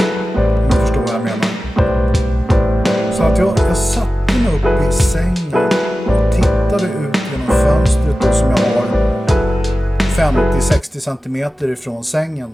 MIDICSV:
0, 0, Header, 1, 4, 480
1, 0, Start_track
1, 0, Tempo, 714286
1, 482, Time_signature, 4, 2, 24, 8
1, 7272, End_track
2, 0, Start_track
2, 0, Title_t, "Upright piano"
2, 0, Program_c, 0, 0
2, 0, Note_on_c, 0, 54, 72
2, 0, Note_on_c, 0, 64, 65
2, 0, Note_on_c, 0, 68, 67
2, 3, Note_on_c, 0, 69, 65
2, 9, Note_on_c, 0, 71, 82
2, 218, Note_off_c, 0, 54, 0
2, 220, Note_off_c, 0, 64, 0
2, 223, Note_off_c, 0, 68, 0
2, 225, Note_off_c, 0, 69, 0
2, 228, Note_off_c, 0, 71, 0
2, 231, Note_on_c, 0, 45, 72
2, 236, Note_on_c, 0, 55, 70
2, 240, Note_on_c, 0, 71, 67
2, 246, Note_on_c, 0, 72, 67
2, 251, Note_on_c, 0, 74, 88
2, 456, Note_off_c, 0, 45, 0
2, 461, Note_off_c, 0, 55, 0
2, 464, Note_off_c, 0, 71, 0
2, 466, Note_off_c, 0, 72, 0
2, 467, Note_on_c, 0, 45, 91
2, 469, Note_off_c, 0, 74, 0
2, 472, Note_on_c, 0, 55, 88
2, 477, Note_on_c, 0, 71, 83
2, 481, Note_on_c, 0, 72, 85
2, 487, Note_on_c, 0, 74, 97
2, 1033, Note_off_c, 0, 45, 0
2, 1035, Note_off_c, 0, 55, 0
2, 1038, Note_off_c, 0, 71, 0
2, 1040, Note_off_c, 0, 72, 0
2, 1043, Note_off_c, 0, 74, 0
2, 1184, Note_on_c, 0, 45, 91
2, 1188, Note_on_c, 0, 55, 89
2, 1193, Note_on_c, 0, 71, 80
2, 1198, Note_on_c, 0, 72, 95
2, 1204, Note_on_c, 0, 74, 97
2, 1638, Note_off_c, 0, 45, 0
2, 1640, Note_off_c, 0, 55, 0
2, 1642, Note_off_c, 0, 71, 0
2, 1645, Note_off_c, 0, 72, 0
2, 1648, Note_off_c, 0, 74, 0
2, 1672, Note_on_c, 0, 45, 95
2, 1677, Note_on_c, 0, 55, 90
2, 1682, Note_on_c, 0, 71, 77
2, 1686, Note_on_c, 0, 72, 77
2, 1691, Note_on_c, 0, 74, 90
2, 1898, Note_off_c, 0, 45, 0
2, 1902, Note_off_c, 0, 55, 0
2, 1904, Note_off_c, 0, 71, 0
2, 1906, Note_off_c, 0, 72, 0
2, 1909, Note_off_c, 0, 74, 0
2, 1909, Note_on_c, 0, 45, 78
2, 1913, Note_on_c, 0, 55, 67
2, 1919, Note_on_c, 0, 71, 68
2, 1924, Note_on_c, 0, 72, 67
2, 1928, Note_on_c, 0, 74, 77
2, 2131, Note_off_c, 0, 45, 0
2, 2135, Note_off_c, 0, 55, 0
2, 2140, Note_off_c, 0, 71, 0
2, 2141, Note_on_c, 0, 45, 77
2, 2145, Note_off_c, 0, 72, 0
2, 2145, Note_on_c, 0, 55, 67
2, 2147, Note_off_c, 0, 74, 0
2, 2150, Note_on_c, 0, 71, 65
2, 2155, Note_on_c, 0, 72, 62
2, 2160, Note_on_c, 0, 74, 82
2, 2374, Note_off_c, 0, 45, 0
2, 2376, Note_off_c, 0, 55, 0
2, 2378, Note_off_c, 0, 71, 0
2, 2381, Note_off_c, 0, 72, 0
2, 2383, Note_off_c, 0, 74, 0
2, 2389, Note_on_c, 0, 54, 93
2, 2394, Note_on_c, 0, 64, 87
2, 2399, Note_on_c, 0, 68, 84
2, 2405, Note_on_c, 0, 69, 86
2, 2410, Note_on_c, 0, 71, 97
2, 2954, Note_off_c, 0, 54, 0
2, 2956, Note_off_c, 0, 64, 0
2, 2959, Note_off_c, 0, 68, 0
2, 2962, Note_off_c, 0, 69, 0
2, 2964, Note_off_c, 0, 71, 0
2, 3109, Note_on_c, 0, 54, 88
2, 3115, Note_on_c, 0, 64, 78
2, 3119, Note_on_c, 0, 68, 88
2, 3124, Note_on_c, 0, 69, 78
2, 3128, Note_on_c, 0, 71, 103
2, 3560, Note_off_c, 0, 54, 0
2, 3563, Note_off_c, 0, 64, 0
2, 3565, Note_off_c, 0, 68, 0
2, 3568, Note_off_c, 0, 69, 0
2, 3570, Note_off_c, 0, 71, 0
2, 3714, Note_on_c, 0, 54, 90
2, 3719, Note_on_c, 0, 64, 86
2, 3723, Note_on_c, 0, 68, 86
2, 3728, Note_on_c, 0, 69, 89
2, 3733, Note_on_c, 0, 71, 106
2, 3818, Note_off_c, 0, 54, 0
2, 3822, Note_off_c, 0, 64, 0
2, 3827, Note_off_c, 0, 68, 0
2, 3828, Note_on_c, 0, 54, 71
2, 3832, Note_off_c, 0, 69, 0
2, 3832, Note_on_c, 0, 64, 66
2, 3836, Note_off_c, 0, 71, 0
2, 3837, Note_on_c, 0, 68, 66
2, 3842, Note_on_c, 0, 69, 63
2, 3846, Note_on_c, 0, 71, 82
2, 4057, Note_off_c, 0, 54, 0
2, 4059, Note_off_c, 0, 64, 0
2, 4062, Note_off_c, 0, 68, 0
2, 4064, Note_off_c, 0, 69, 0
2, 4066, Note_off_c, 0, 71, 0
2, 4070, Note_on_c, 0, 45, 71
2, 4075, Note_on_c, 0, 55, 67
2, 4080, Note_on_c, 0, 71, 69
2, 4085, Note_on_c, 0, 72, 66
2, 4091, Note_on_c, 0, 74, 87
2, 4298, Note_off_c, 0, 45, 0
2, 4301, Note_off_c, 0, 55, 0
2, 4303, Note_off_c, 0, 71, 0
2, 4306, Note_off_c, 0, 72, 0
2, 4309, Note_off_c, 0, 74, 0
2, 4309, Note_on_c, 0, 45, 91
2, 4314, Note_on_c, 0, 55, 86
2, 4318, Note_on_c, 0, 71, 81
2, 4323, Note_on_c, 0, 72, 84
2, 4328, Note_on_c, 0, 74, 96
2, 4874, Note_off_c, 0, 45, 0
2, 4876, Note_off_c, 0, 55, 0
2, 4878, Note_off_c, 0, 71, 0
2, 4881, Note_off_c, 0, 72, 0
2, 4883, Note_off_c, 0, 74, 0
2, 5025, Note_on_c, 0, 45, 89
2, 5029, Note_on_c, 0, 55, 91
2, 5035, Note_on_c, 0, 71, 81
2, 5041, Note_on_c, 0, 72, 95
2, 5045, Note_on_c, 0, 74, 99
2, 5479, Note_off_c, 0, 45, 0
2, 5481, Note_off_c, 0, 55, 0
2, 5483, Note_off_c, 0, 71, 0
2, 5486, Note_off_c, 0, 72, 0
2, 5488, Note_off_c, 0, 74, 0
2, 5512, Note_on_c, 0, 45, 95
2, 5517, Note_on_c, 0, 55, 88
2, 5522, Note_on_c, 0, 71, 77
2, 5527, Note_on_c, 0, 72, 84
2, 5532, Note_on_c, 0, 74, 93
2, 5739, Note_off_c, 0, 45, 0
2, 5742, Note_off_c, 0, 55, 0
2, 5744, Note_off_c, 0, 71, 0
2, 5747, Note_off_c, 0, 72, 0
2, 5749, Note_off_c, 0, 74, 0
2, 5749, Note_on_c, 0, 45, 77
2, 5755, Note_on_c, 0, 55, 64
2, 5759, Note_on_c, 0, 71, 70
2, 5763, Note_on_c, 0, 72, 66
2, 5768, Note_on_c, 0, 74, 80
2, 5973, Note_off_c, 0, 45, 0
2, 5978, Note_off_c, 0, 55, 0
2, 5983, Note_off_c, 0, 71, 0
2, 5983, Note_on_c, 0, 45, 75
2, 5985, Note_off_c, 0, 72, 0
2, 5987, Note_off_c, 0, 74, 0
2, 5988, Note_on_c, 0, 55, 69
2, 5993, Note_on_c, 0, 71, 67
2, 5996, Note_on_c, 0, 72, 60
2, 6003, Note_on_c, 0, 74, 85
2, 6215, Note_off_c, 0, 45, 0
2, 6217, Note_off_c, 0, 55, 0
2, 6220, Note_off_c, 0, 71, 0
2, 6222, Note_off_c, 0, 72, 0
2, 6225, Note_off_c, 0, 74, 0
2, 6232, Note_on_c, 0, 54, 99
2, 6235, Note_on_c, 0, 64, 87
2, 6241, Note_on_c, 0, 68, 84
2, 6245, Note_on_c, 0, 69, 88
2, 6250, Note_on_c, 0, 71, 105
2, 6795, Note_off_c, 0, 54, 0
2, 6797, Note_off_c, 0, 64, 0
2, 6800, Note_off_c, 0, 68, 0
2, 6802, Note_off_c, 0, 69, 0
2, 6804, Note_off_c, 0, 71, 0
2, 6949, Note_on_c, 0, 54, 87
2, 6954, Note_on_c, 0, 64, 82
2, 6959, Note_on_c, 0, 68, 89
2, 6963, Note_on_c, 0, 69, 80
2, 6969, Note_on_c, 0, 71, 102
2, 7272, Note_off_c, 0, 54, 0
2, 7272, Note_off_c, 0, 64, 0
2, 7272, Note_off_c, 0, 68, 0
2, 7272, Note_off_c, 0, 69, 0
2, 7272, Note_off_c, 0, 71, 0
2, 7272, End_track
3, 0, Start_track
3, 0, Title_t, "Sub bass"
3, 0, Program_c, 1, 38
3, 247, Note_on_c, 1, 33, 96
3, 664, Note_off_c, 1, 33, 0
3, 1098, Note_on_c, 1, 35, 48
3, 1141, Note_off_c, 1, 35, 0
3, 1203, Note_on_c, 1, 35, 89
3, 1622, Note_off_c, 1, 35, 0
3, 1683, Note_on_c, 1, 33, 87
3, 1892, Note_off_c, 1, 33, 0
3, 2167, Note_on_c, 1, 33, 91
3, 2279, Note_off_c, 1, 33, 0
3, 2405, Note_on_c, 1, 30, 103
3, 3336, Note_off_c, 1, 30, 0
3, 3362, Note_on_c, 1, 30, 101
3, 3571, Note_off_c, 1, 30, 0
3, 4086, Note_on_c, 1, 33, 103
3, 4504, Note_off_c, 1, 33, 0
3, 4938, Note_on_c, 1, 35, 50
3, 4980, Note_off_c, 1, 35, 0
3, 5047, Note_on_c, 1, 35, 92
3, 5464, Note_off_c, 1, 35, 0
3, 5528, Note_on_c, 1, 33, 85
3, 5735, Note_off_c, 1, 33, 0
3, 6008, Note_on_c, 1, 33, 94
3, 6119, Note_off_c, 1, 33, 0
3, 6245, Note_on_c, 1, 30, 102
3, 7176, Note_off_c, 1, 30, 0
3, 7202, Note_on_c, 1, 30, 98
3, 7272, Note_off_c, 1, 30, 0
3, 7272, End_track
4, 0, Start_track
4, 0, Title_t, "Drums"
4, 0, Note_on_c, 9, 42, 79
4, 64, Note_off_c, 9, 42, 0
4, 479, Note_on_c, 9, 42, 91
4, 481, Note_on_c, 9, 36, 121
4, 546, Note_off_c, 9, 42, 0
4, 548, Note_off_c, 9, 36, 0
4, 720, Note_on_c, 9, 42, 56
4, 787, Note_off_c, 9, 42, 0
4, 853, Note_on_c, 9, 38, 38
4, 920, Note_off_c, 9, 38, 0
4, 958, Note_on_c, 9, 38, 112
4, 960, Note_on_c, 9, 42, 67
4, 1026, Note_off_c, 9, 38, 0
4, 1027, Note_off_c, 9, 42, 0
4, 1200, Note_on_c, 9, 36, 96
4, 1267, Note_off_c, 9, 36, 0
4, 1438, Note_on_c, 9, 36, 97
4, 1443, Note_on_c, 9, 42, 100
4, 1506, Note_off_c, 9, 36, 0
4, 1510, Note_off_c, 9, 42, 0
4, 1681, Note_on_c, 9, 36, 101
4, 1682, Note_on_c, 9, 42, 46
4, 1748, Note_off_c, 9, 36, 0
4, 1750, Note_off_c, 9, 42, 0
4, 1918, Note_on_c, 9, 38, 120
4, 1919, Note_on_c, 9, 42, 79
4, 1985, Note_off_c, 9, 38, 0
4, 1986, Note_off_c, 9, 42, 0
4, 2400, Note_on_c, 9, 42, 93
4, 2402, Note_on_c, 9, 36, 122
4, 2467, Note_off_c, 9, 42, 0
4, 2469, Note_off_c, 9, 36, 0
4, 2640, Note_on_c, 9, 42, 56
4, 2708, Note_off_c, 9, 42, 0
4, 2879, Note_on_c, 9, 38, 111
4, 2881, Note_on_c, 9, 42, 66
4, 2947, Note_off_c, 9, 38, 0
4, 2948, Note_off_c, 9, 42, 0
4, 3359, Note_on_c, 9, 36, 93
4, 3363, Note_on_c, 9, 42, 101
4, 3426, Note_off_c, 9, 36, 0
4, 3430, Note_off_c, 9, 42, 0
4, 3603, Note_on_c, 9, 42, 46
4, 3670, Note_off_c, 9, 42, 0
4, 3838, Note_on_c, 9, 38, 113
4, 3839, Note_on_c, 9, 42, 78
4, 3905, Note_off_c, 9, 38, 0
4, 3906, Note_off_c, 9, 42, 0
4, 4319, Note_on_c, 9, 42, 89
4, 4322, Note_on_c, 9, 36, 120
4, 4386, Note_off_c, 9, 42, 0
4, 4389, Note_off_c, 9, 36, 0
4, 4561, Note_on_c, 9, 42, 56
4, 4628, Note_off_c, 9, 42, 0
4, 4800, Note_on_c, 9, 38, 117
4, 4801, Note_on_c, 9, 42, 67
4, 4867, Note_off_c, 9, 38, 0
4, 4869, Note_off_c, 9, 42, 0
4, 5279, Note_on_c, 9, 36, 98
4, 5283, Note_on_c, 9, 42, 99
4, 5346, Note_off_c, 9, 36, 0
4, 5351, Note_off_c, 9, 42, 0
4, 5523, Note_on_c, 9, 42, 45
4, 5590, Note_off_c, 9, 42, 0
4, 5757, Note_on_c, 9, 38, 116
4, 5758, Note_on_c, 9, 42, 79
4, 5824, Note_off_c, 9, 38, 0
4, 5825, Note_off_c, 9, 42, 0
4, 6240, Note_on_c, 9, 42, 89
4, 6242, Note_on_c, 9, 36, 122
4, 6307, Note_off_c, 9, 42, 0
4, 6309, Note_off_c, 9, 36, 0
4, 6480, Note_on_c, 9, 42, 56
4, 6547, Note_off_c, 9, 42, 0
4, 6719, Note_on_c, 9, 38, 113
4, 6721, Note_on_c, 9, 42, 68
4, 6786, Note_off_c, 9, 38, 0
4, 6788, Note_off_c, 9, 42, 0
4, 7198, Note_on_c, 9, 36, 93
4, 7203, Note_on_c, 9, 42, 99
4, 7266, Note_off_c, 9, 36, 0
4, 7270, Note_off_c, 9, 42, 0
4, 7272, End_track
0, 0, End_of_file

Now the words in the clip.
Om ni förstår vad jag menar. Så att jag, jag satte mig upp i sängen och tittade ut genom fönstret då som jag har 50-60 centimeter ifrån sängen.